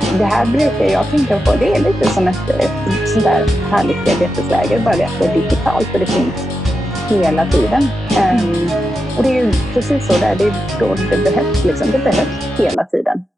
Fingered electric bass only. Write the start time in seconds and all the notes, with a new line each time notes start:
0.02 G#1
0.31 G#1
0.60 C#2
0.87 G#1
1.16 D#2
1.46 G#1
1.74 G#1
2.04 G#1
2.32 G#1
2.60 C#2
2.89 G#1
3.18 D#2
3.48 F#1
3.77 F#1
4.05 F#1
4.36 F#1
4.64 A#1
4.93 F#1
5.22 C#2
5.50 F#1
5.79 F#1
6.07 F#1
6.35 F#1
6.65 A#1
6.94 F#1
7.23 C#2
7.52 G#1
7.80 G#1
8.09 G#1
8.37 G#1
8.66 C#2
8.96 G#1
9.23 D#2
9.53 G#1
9.82 G#1
10.10 G#1
10.40 G#1
10.68 C#2
10.96 G#1
11.26 D#2
11.55 C#2
11.84 C#2
12.12 C#2
12.41 C#2
12.71 F#2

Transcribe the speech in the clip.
det här brukar jag tänka på. Det är lite som ett, ett sånt där härligt diabetesläger, bara det att det är digitalt och det finns hela tiden. Mm. Um, och det är ju precis så där, det är då det behövs. Liksom. Det behövs hela tiden.